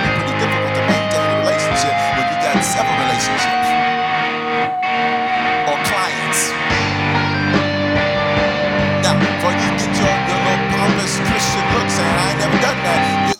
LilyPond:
<<
  \new Staff \with { instrumentName = "Lead electric guitar" } { \time 4/4 \key ees \lydian \tempo 4 = 72 c''4 ees''4 f''4 g''4 | ges''2.~ ges''8 r8 | \key g \minor r8 bes'16 c''16 d''8 d''2~ d''8~ | d''8 r2. g''8 | }
  \new Staff \with { instrumentName = "Overdriven electric guitar" } { \time 4/4 \key ees \lydian <aes, ees aes c' ees' aes'>8 <aes c' ees' aes'>16 <aes c' ees' aes'>16 <aes, ees aes c' ees' aes'>8. <aes c' ees' aes'>8 <aes c' ees' aes'>16 <aes c' ees' aes'>8 <aes, ees aes c' ees' aes'>16 <aes c' ees' aes'>16 <aes c' ees' aes'>16 <aes c' ees' aes'>16 | <ees bes ees' ges'>8 <ees bes ees' ges'>16 <bes ees' ges'>16 <ees bes ees' ges'>8. <bes ees' ges'>8 <bes ees' ges'>16 <ees bes ees' ges'>8 <ees bes ees' ges'>16 <bes ees' ges'>16 <ees bes ees' ges'>16 <bes ees' ges'>16 | \key g \minor <g, d g bes d' g'>4. <g, d g bes d' g'>4. <g, d g bes d' g'>4 | <c ees g c' g'>4. <c ees g c' g'>4. <c ees g c' g'>4 | }
  \new Staff \with { instrumentName = "Picked electric bass" } { \clef bass \time 4/4 \key ees \lydian aes,,8 aes,,2 r8 bes,,4 | r1 | \key g \minor g,,2 d,8 g,,4 bes,,8 | c,2 g,8 c,4 g,8 | }
  \new DrumStaff \with { instrumentName = "Drums" } \drummode { \time 4/4 <hho bd>4 <hho sn>4 <hho bd>8 bd8 <hho sn>4 | r4 r4 r4 r4 | <cymc bd>8 cymc8 <cymc sn>8 <cymc bd>16 bd16 <cymc bd>16 sn16 <cymc bd>8 <cymc sn>8 cymc8 | <cymc bd>8 cymc8 <cymc sn>8 <cymc bd>16 bd16 <cymc bd>8 <cymc bd>8 <cymc sn>8 cymc16 sn16 | }
>>